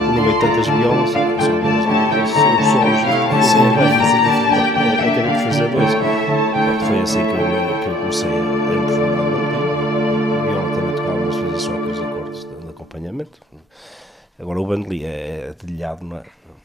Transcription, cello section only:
0.17 D3
0.42 D3
0.66 D3
0.90 D3
1.15 D3
1.39 D3
1.63 D3
1.87 D3
2.11 D3
2.35 D3
2.59 D3
2.83 D3
3.07 D3
3.30 D3
3.54 D3
3.78 D3
4.02 D3
4.26 D3
4.51 D3
4.75 D3
5.01 D3
5.25 D3
5.50 D3
5.76 D3
6.02 D3
6.28 D3
6.55 D3
6.82 D3
7.09 D3
7.38 D3
7.67 D3
7.96 D3

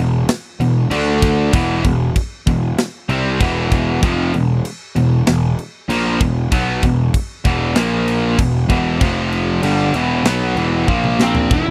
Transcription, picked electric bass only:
Already playing: E1
0.60 E1
0.90 D2
1.53 E1
1.85 E1
2.47 E1
3.09 C2
3.41 E1
4.03 F1
4.34 E1
4.96 E1
5.27 E1
5.89 A#1
6.21 E1
6.52 B1
6.83 E1
7.45 E1
7.77 A#1
8.39 E1
8.70 E1
9.01 F1
9.63 G1
9.94 E1
10.24 B1
10.56 E1
10.88 A#1
11.51 E1
11.66 E1

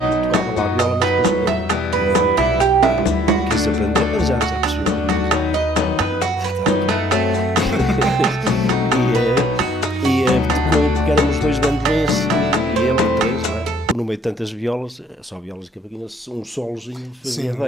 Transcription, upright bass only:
Already playing: B1
0.56 F#2
1.24 E2
2.37 B1
3.05 D2
4.19 D2
4.86 D#2
5.99 F#2
6.66 F#2
7.79 C2
8.47 B1
9.59 F#2
10.27 D2
11.40 A1
12.08 E1
13.21 E2

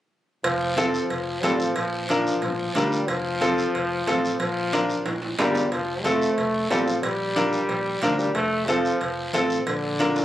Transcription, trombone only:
0.44 F3
0.77 F3
1.43 G3
1.60 F3
1.77 F3
2.09 F3
2.76 G3
3.09 F3
4.40 F3
5.39 G3
5.72 F3
6.04 A3
6.70 G3
6.86 F3
7.02 G3
8.02 F3
8.19 G3
8.35 A3
8.66 F3
9.67 D3

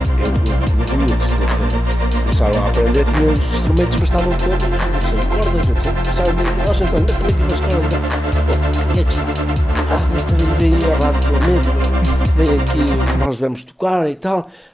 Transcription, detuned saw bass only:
0.05 C2
0.67 A#1
1.70 A#1
2.32 A#1
3.36 A#1
3.98 F1
5.01 F1
5.63 F1
6.67 F1
7.29 D2
8.32 D2
8.94 D2
9.98 D2
10.39 D2
10.60 C2
11.63 C2
12.25 C2

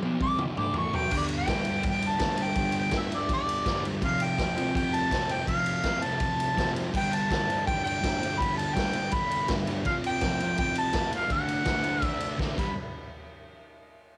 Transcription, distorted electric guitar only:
0.03 B2 F#3 B3
0.20 C3 G3 C4
0.39 F2 C3 F3
0.56 D3 A3 D4
0.75 A2 E3 A3
0.93 B2 F#3 B3
1.10 G2 D3 G3
1.47 G2 D3 G3
1.66 D3 G3
2.18 G2 D3
2.23 G3
2.37 D3 G3
2.56 G2 D3 G3
2.92 G2 D3 G3
3.12 D3 G3
3.67 G2 D3 G3
3.86 D3 G3
4.03 F2 C3 F3
4.38 F2 C3 F3
4.57 C3 F3
5.11 F2 C3 F3
5.28 C3 F3
5.46 F2 C3 F3
5.85 F2 C3 F3
6.03 C3 F3
6.56 F2 C3 F3
6.75 C3 F3
6.91 G2 D3 G3
7.31 G2 D3 G3
7.48 D3 G3
8.02 G2 D3 G3
8.21 D3 G3
8.40 G2 D3 G3
8.75 G2 D3
8.80 G3
8.94 D3 G3
9.49 G2 D3 G3
9.68 D3 G3
9.86 F2 C3 F3
10.22 F2 C3 F3
10.40 C3 F3
10.93 F2 C3 F3
11.12 C3 F3
11.28 D3 A3 D4
11.65 D3 A3 D4
11.83 A3 D4
12.38 D3 A3 D4
12.56 G2 D3 G3

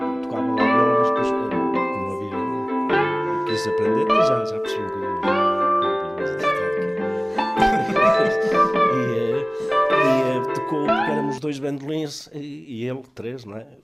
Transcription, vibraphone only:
Already playing: E4
0.58 A4
1.16 G4
2.90 F4
3.49 A4
4.65 G4
5.23 F4
5.82 G4
6.40 A4
7.57 G4
8.14 A4
9.90 G4

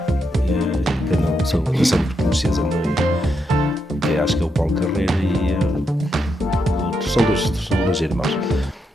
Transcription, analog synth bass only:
0.08 C#2
0.35 C2
0.74 C2
0.88 C2
1.13 D2
1.53 C2
1.66 C3
1.93 C2
2.19 D#2
2.45 D2
2.84 D2
2.98 F2
3.24 D2
3.51 D3
3.90 D2
4.29 D#2
4.56 D2
4.95 D2
5.09 F2
5.35 D2
5.75 D2
5.88 D3
6.14 D2
6.40 G1
7.06 G1
7.19 G1
7.45 A1
7.72 G2
8.11 A#1
8.50 C#2

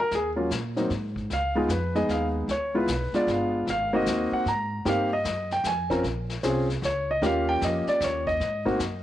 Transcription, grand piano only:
0.00 A#4
0.15 G#4
0.36 F#3 A#3 C#4 F4
0.76 F#3 A#3 C4 D#4
1.33 F5
1.55 G#3 B3 D#4 F4 G#4
1.71 B4
1.95 G#3 B3 D#4 G#4 D#5
2.11 F5
2.51 C#5
2.75 G#3 B3 E4 F4 B4
3.14 G#3 B3 D4 F4 D5
3.31 F5
3.70 F5
3.93 A#3 C4 D#4 F#4 D#5
4.33 F#5
4.48 A#5
4.85 A#3 C4 D#4 G4
4.89 F5
5.13 D#5
5.52 G5
5.67 G#5
5.90 C4 C#4 F4 A#4
6.43 C4 C#4 F4 G#4
6.85 C#5
7.11 D#5
7.22 A#3 C#4 F4 G4 F5
7.49 G5
7.64 D#5
7.89 D5
8.04 C#5
8.27 D#5
8.65 A#3 C4 D#4 F#4

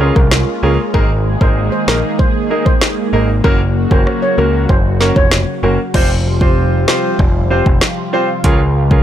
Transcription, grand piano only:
0.00 C#4 F4 G#4 A#4
0.63 C#4 F4 G#4 A#4
0.94 A#3 D#4 G#4 A#4
1.41 A#3 D#4 G#4 A#4
1.88 A#3 D#4 G#4 A#4
2.50 A#3 D#4 G#4 A#4
3.13 A#3 D#4 G#4 A#4
3.44 A#3 C#4 F#4 A#4
3.91 A#3 C#4 F#4 A#4
4.38 A#3 C#4 F#4 A#4
5.00 A#3 C#4 F#4 A#4
5.63 A#3 C#4 F#4 A#4
5.94 C4 F4 G4 C5
6.41 C4 F4 G4 C5
6.88 C4 F4 G4 C5
7.50 C4 F4 G4 C5
8.13 C4 F4 G4 C5
8.44 C#4 F4 G#4 A#4
8.91 C#4 F4 G#4 A#4

